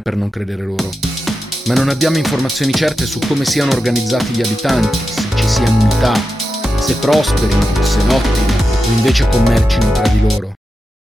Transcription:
0.79 ambient pad F#4, kick, closed hi-hat, tambourine
0.93 closed hi-hat, tambourine
1.03 snare, open hi-hat, tambourine, high conga
1.08 ambient pad C#5
1.17 closed hi-hat, tambourine
1.27 kick, snare, closed hi-hat, tambourine
1.40 ambient pad G#5, closed hi-hat, tambourine
1.52 closed hi-hat, open hi-hat, tambourine
1.66 closed hi-hat, tambourine
1.76 kick, closed hi-hat, tambourine
1.90 closed hi-hat, tambourine
2.01 closed hi-hat, open hi-hat, tambourine
2.15 closed hi-hat, tambourine
2.25 kick, snare, closed hi-hat, tambourine
2.39 closed hi-hat, tambourine
2.49 ambient pad E4, closed hi-hat, open hi-hat, tambourine
2.64 closed hi-hat, tambourine
2.73 ambient pad F#5, kick, closed hi-hat, tambourine
2.81 ambient pad B4
2.88 closed hi-hat, tambourine
2.98 closed hi-hat, open hi-hat, tambourine, high conga
3.12 closed hi-hat, tambourine
3.22 kick, snare, closed hi-hat, tambourine
3.36 closed hi-hat, tambourine
3.47 kick, closed hi-hat, open hi-hat, tambourine
3.61 snare, closed hi-hat, tambourine
3.71 kick, closed hi-hat, tambourine
3.86 closed hi-hat, tambourine
3.96 closed hi-hat, open hi-hat, tambourine
4.10 closed hi-hat, tambourine
4.20 kick, snare, closed hi-hat, tambourine
4.34 closed hi-hat, tambourine
4.44 snare, closed hi-hat, open hi-hat, tambourine
4.58 closed hi-hat, tambourine
4.69 analog synth bass A1, ambient pad A3, upright piano C#4 G#4 A4 B4, kick, closed hi-hat, tambourine, riser
4.83 closed hi-hat, tambourine
4.91 ambient pad E5, snare, open hi-hat, tambourine, high conga
5.04 ambient pad B5, closed hi-hat
5.09 tambourine
5.18 kick, snare, closed hi-hat
5.31 analog synth bass A1, upright piano C#4 G#4 A4 B4, closed hi-hat, tambourine
5.42 closed hi-hat, open hi-hat, tambourine
5.56 analog synth bass A1, upright piano C#4 G#4 A4 C#5, closed hi-hat, tambourine
5.67 kick, closed hi-hat, tambourine
5.80 closed hi-hat, tambourine
5.91 analog synth bass A1, upright piano C#4 G#4 A4 B4, closed hi-hat, open hi-hat, tambourine
6.05 closed hi-hat, tambourine
6.15 kick, snare, closed hi-hat, tambourine
6.29 closed hi-hat, tambourine
6.39 ambient pad G#4, closed hi-hat, open hi-hat, tambourine
6.54 ambient pad D#6, closed hi-hat, tambourine
6.61 analog synth bass G#1, upright piano D4 F#4 G#4 C#5, ambient pad G#5, kick, closed hi-hat, tambourine
6.78 closed hi-hat, tambourine
6.87 closed hi-hat, open hi-hat, tambourine, high conga
7.02 closed hi-hat, tambourine
7.12 kick, snare, closed hi-hat, tambourine
7.27 analog synth bass G#1, upright piano D4 F#4 G#4 B4, closed hi-hat, tambourine
7.37 kick, closed hi-hat, open hi-hat, tambourine
7.51 analog synth bass G#1, upright piano D4 F#4 G#4 B4, snare, closed hi-hat, tambourine
7.62 kick, closed hi-hat, tambourine
7.76 analog synth bass G#1, upright piano D4 F#4 G#4 B4, closed hi-hat, tambourine
7.85 snare, closed hi-hat, open hi-hat, tambourine
8.00 closed hi-hat, tambourine
8.10 kick, snare, closed hi-hat, tambourine
8.24 analog synth bass G#1, upright piano D4 F#4 G#4 B4, snare, closed hi-hat, tambourine
8.35 snare, closed hi-hat, open hi-hat, tambourine
8.49 snare, closed hi-hat, tambourine
8.59 analog synth bass F#1, upright piano E4 G#4 A4 B4, ambient pad F#4, kick, closed hi-hat, crash
8.69 ambient pad C#5
8.73 closed hi-hat
8.84 snare, open hi-hat
8.98 closed hi-hat
9.08 kick, snare, closed hi-hat
9.22 analog synth bass F#1, upright piano E4 G#4 A4 B4, closed hi-hat
9.33 closed hi-hat, open hi-hat
9.46 analog synth bass F#1, upright piano E4 G#4 A4 C#5, closed hi-hat
9.57 kick, closed hi-hat
9.71 closed hi-hat
9.81 analog synth bass F#1, upright piano E4 G#4 A4 B4, closed hi-hat, open hi-hat
9.95 flute F#5, closed hi-hat
10.05 kick, snare, closed hi-hat
10.30 ambient pad E4, closed hi-hat, open hi-hat

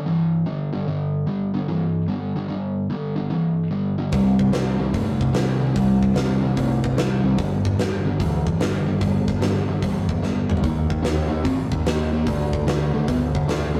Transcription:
0.06 distorted electric guitar G2 E3
0.46 distorted electric guitar G2 D3
0.73 distorted electric guitar G2 D3
0.88 distorted electric guitar G2 D3
1.27 distorted electric guitar G2 D3
1.54 distorted electric guitar G2 D3
1.68 distorted electric guitar G2 E3
2.08 distorted electric guitar G2 D3
2.36 distorted electric guitar G2 D3
2.49 distorted electric guitar G2 D3
2.90 distorted electric guitar G2 D3
3.16 distorted electric guitar G2 D3
3.30 distorted electric guitar G2 E3
3.71 distorted electric guitar G2 D3
3.98 distorted electric guitar G2 D3
4.12 picked electric bass C2, distorted electric guitar C3 G3, kick, open hi-hat
4.39 picked electric bass C2, kick
4.52 picked electric bass C2, distorted electric guitar C3 G3, snare, open hi-hat
4.79 picked electric bass C2, distorted electric guitar C3 G3
4.94 picked electric bass G1, distorted electric guitar C3 A3, kick, open hi-hat
5.21 picked electric bass C2, kick
5.34 picked electric bass C2, distorted electric guitar C3 G3, snare, open hi-hat
5.61 distorted electric guitar C3 G3
5.75 picked electric bass C2, distorted electric guitar C3 G3, kick, open hi-hat
6.03 kick
6.15 picked electric bass C2, distorted electric guitar C3 G3, snare, open hi-hat
6.41 picked electric bass C2, distorted electric guitar C3 G3
6.56 picked electric bass C2, distorted electric guitar C3 A3, kick, open hi-hat
6.84 picked electric bass C2, kick
6.97 picked electric bass C2, distorted electric guitar C3 G3, snare, open hi-hat
7.24 picked electric bass C2, distorted electric guitar C3 G3
7.38 picked electric bass G1, distorted electric guitar G2 D3, kick, open hi-hat
7.65 picked electric bass G1, kick
7.78 picked electric bass G1, distorted electric guitar G2 D3, snare, open hi-hat
8.05 picked electric bass G1, distorted electric guitar G2 D3
8.20 picked electric bass D2, distorted electric guitar G2 E3, kick, open hi-hat
8.47 picked electric bass G1, kick
8.60 picked electric bass G1, distorted electric guitar G2 D3, snare, open hi-hat
8.86 distorted electric guitar G2 D3
9.01 picked electric bass G1, distorted electric guitar G2 D3, kick, open hi-hat
9.28 kick, snare
9.41 picked electric bass G1, distorted electric guitar G2 D3, snare, open hi-hat
9.68 picked electric bass G1, distorted electric guitar G2 D3
9.82 picked electric bass G1, distorted electric guitar G2 E3, kick, open hi-hat
10.09 picked electric bass G1, kick
10.22 picked electric bass G1, distorted electric guitar G2 D3, snare
10.49 picked electric bass G1, distorted electric guitar G2 D3, mid tom
10.57 floor tom
10.63 picked electric bass D#2, distorted electric guitar D#3 A#3, kick, open hi-hat
10.90 picked electric bass D#2, kick
11.02 picked electric bass D#2, distorted electric guitar D#3 A#3, snare, open hi-hat
11.29 picked electric bass D#2, distorted electric guitar D#3 A#3
11.43 picked electric bass A#1, distorted electric guitar D#3 C4, kick, open hi-hat
11.72 picked electric bass D#2, kick
11.85 picked electric bass D#2, distorted electric guitar D#3 A#3, snare, open hi-hat
12.13 distorted electric guitar D#3 A#3
12.26 picked electric bass D2, distorted electric guitar D3 A3, kick, open hi-hat
12.53 kick
12.66 picked electric bass D2, distorted electric guitar D3 A3, snare, open hi-hat
12.93 picked electric bass D2, distorted electric guitar D3 A3
13.07 picked electric bass D2, distorted electric guitar D3 B3, kick, open hi-hat
13.35 picked electric bass D2, kick
13.48 picked electric bass D2, distorted electric guitar D3 A3, snare, open hi-hat
13.75 picked electric bass D2, distorted electric guitar D3 A3

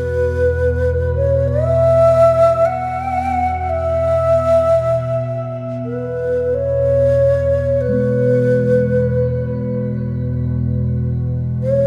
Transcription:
Already playing: ambient pad E2 B2, alto flute B4
1.17 alto flute C#5
1.48 alto flute E5
2.66 alto flute F#5
3.69 alto flute E5
5.85 alto flute B4
6.54 alto flute C#5
7.09 ambient pad E2 B2
7.81 alto flute B4
7.89 singing bowl G#3
7.93 singing bowl B3
11.63 alto flute C#5

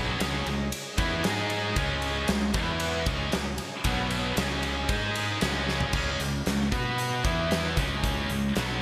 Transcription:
Already playing: fingered electric bass B1, distorted electric guitar B2 F#3 B3, tonewheel organ C#4 G#4 D#5
0.20 fingered electric bass C#2, distorted electric guitar C#3 G#3 C#4, snare, ride
0.46 fingered electric bass C#2, distorted electric guitar C#3 G#3, ride
0.72 ride
0.98 fingered electric bass E2, distorted electric guitar E3 B3 E4, kick, ride
1.23 fingered electric bass G#2, tonewheel organ G#3 D#4, distorted electric guitar G#3 D#4 G#4, snare, ride
1.50 ride
1.76 fingered electric bass C#2, distorted electric guitar C#3 G#3 C#4, tonewheel organ C#4 G#4 D#5, kick, ride
2.02 ride
2.28 fingered electric bass C#2, distorted electric guitar C#3 G#3, snare, ride
2.53 fingered electric bass E2, distorted electric guitar E3 B3 E4, tonewheel organ E4 B4 F#5, kick, ride
2.80 ride
3.05 fingered electric bass C#2, distorted electric guitar C#3 G#3 C#4, tonewheel organ C#4 G#4 D#5, kick, ride
3.32 fingered electric bass C#2, distorted electric guitar C#3 G#3, snare, ride
3.58 ride
3.84 fingered electric bass B1, distorted electric guitar B2 F#3 B3, tonewheel organ B3 F#4 C#5, kick, ride
4.11 ride
4.36 fingered electric bass C#2, distorted electric guitar C#3 G#3 C#4, tonewheel organ C#4 G#4 D#5, snare, ride
4.63 ride
4.89 fingered electric bass G#2, distorted electric guitar G#3 D#4 G#4, tonewheel organ G#3 D#4, kick, ride
5.15 ride
5.41 fingered electric bass C#2, distorted electric guitar C#3 G#3 C#4, tonewheel organ C#4 D#5, snare, ride
5.68 snare
5.81 floor tom
5.93 fingered electric bass C#2, distorted electric guitar C#3 G#3 C#4, kick, crash
6.20 fingered electric bass C#2, distorted electric guitar C#3 G#3, closed hi-hat
6.46 fingered electric bass C#2, distorted electric guitar C#3 G#3, snare, closed hi-hat
6.72 fingered electric bass B2, distorted electric guitar B3 F#4 B4, kick, closed hi-hat
6.98 closed hi-hat
7.24 fingered electric bass E2, distorted electric guitar E3 B3 E4, kick, closed hi-hat
7.51 snare, closed hi-hat
7.77 fingered electric bass C#2, distorted electric guitar C#3 G#3 C#4, kick, closed hi-hat
8.04 kick, closed hi-hat
8.30 fingered electric bass C#2, distorted electric guitar C#3 G#3, closed hi-hat
8.56 fingered electric bass B1, distorted electric guitar B2 F#3 B3, snare, closed hi-hat

